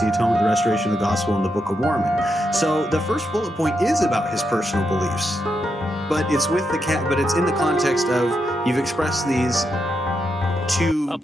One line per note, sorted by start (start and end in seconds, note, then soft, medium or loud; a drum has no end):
0.00 1.25 G2 medium
0.00 1.81 D3 medium
0.00 0.16 G3 medium
0.00 1.08 C5 medium
0.00 0.41 D5 medium
0.00 1.82 F5 medium
0.16 0.70 G3 medium
0.35 0.77 D#5 medium
0.35 tabla ke medium
0.70 2.37 G3 medium
0.70 2.24 D5 medium
0.70 tabla te medium
1.09 2.91 C5 medium
1.09 tabla na medium
1.09 tabla ge medium
1.25 3.46 G2 medium
1.82 3.99 D3 medium
1.82 3.64 F5 medium
1.82 tabla tin medium
1.82 tabla ge medium
2.18 2.60 D#5 medium
2.18 tabla ke medium
2.37 2.92 G3 medium
2.54 4.08 D5 medium
2.54 tabla te medium
2.92 4.54 G3 medium
2.92 4.73 C5 medium
2.92 tabla na medium
2.92 tabla ge medium
3.46 6.36 G2 medium
3.65 5.85 F5 medium
3.65 tabla tin medium
3.65 tabla ge medium
3.99 4.74 D3 medium
3.99 4.44 D#5 medium
3.99 tabla ke medium
4.37 6.34 D5 medium
4.37 tabla te medium
4.54 5.28 G3 medium
4.73 6.88 D3 medium
4.73 6.16 C5 medium
4.73 tabla na loud
4.73 tabla ge medium
5.09 tabla tin medium
5.09 tabla ge medium
5.28 5.82 G3 medium
5.45 7.23 G#4 medium
5.45 tabla te medium
5.54 tabla te medium
5.63 6.69 A#4 medium
5.63 tabla ke medium
5.72 tabla te medium
5.81 7.42 G3 medium
5.81 tabla na medium
5.81 tabla ge medium
6.17 6.52 C5 medium
6.17 tabla tin medium
6.17 tabla ge medium
6.35 8.49 G2 medium
6.35 8.81 D5 loud
6.52 6.88 C5 medium
6.52 tabla te medium
6.62 tabla te medium
6.70 7.05 A#4 medium
6.70 tabla ke medium
6.79 tabla te medium
6.88 9.01 D3 medium
6.88 9.53 C5 medium
6.88 tabla na medium
6.88 tabla ge medium
7.05 8.47 A#4 medium
7.05 tabla te medium
7.15 tabla ge medium
7.24 7.48 G#4 medium
7.24 tabla tin medium
7.24 tabla ge medium
7.42 7.95 G3 medium
7.42 7.76 G4 medium
7.59 10.91 F4 medium
7.59 tabla na medium
7.77 8.37 G4 medium
7.95 9.53 G3 medium
7.95 tabla na medium
8.30 10.91 G#4 medium
8.30 tabla tin medium
8.48 10.58 G2 medium
8.48 9.01 A#4 medium
8.66 tabla te medium
8.75 tabla te medium
8.84 tabla ke medium
8.92 tabla te medium
9.01 10.91 D3 medium
9.01 10.91 A#4 medium
9.01 tabla na medium
9.01 tabla ge medium
9.19 tabla ge soft
9.36 tabla tin medium
9.36 tabla ge medium
9.53 10.06 G3 medium
9.53 10.91 D5 medium
9.53 tabla na medium
9.62 tabla ke medium
9.71 10.43 C5 medium
9.71 tabla tin medium
9.71 tabla ge medium
9.89 tabla na medium
10.06 10.91 G3 medium
10.06 tabla na medium
10.06 tabla ge medium
10.24 tabla ge medium
10.41 10.49 C5 medium
10.41 tabla na loud
10.41 tabla ge medium
10.50 10.56 C5 medium
10.56 10.91 G2 medium
10.56 10.62 C5 medium
10.62 10.68 C5 medium
10.68 10.75 C5 medium
10.75 10.80 C5 medium
10.75 tabla tin medium
10.75 tabla ge medium
10.81 10.91 C5 medium